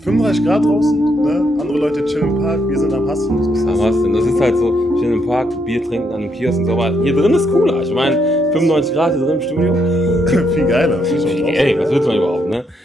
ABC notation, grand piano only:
X:1
M:3/4
L:1/8
Q:1/4=57
K:Bb
V:1 name="Grand piano"
B,,, A, C D C,, [D=E] | D,, A, C D F C | F,, A, C E F C | F,, A, C D G C |]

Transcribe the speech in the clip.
35 Grad draußen, ne? Andere Leute chillen im Park, wir sind am Hustlen, so ist das. Was denn? Das ist halt so, schön im Park, Bier trinken an einem Kiosk und so, aber hier drin ist cooler. Ich meine, 95 Grad hier drin im Studio. Viel geiler, das will ich auch draußen. Ey, was willst du mal überhaupt, ne?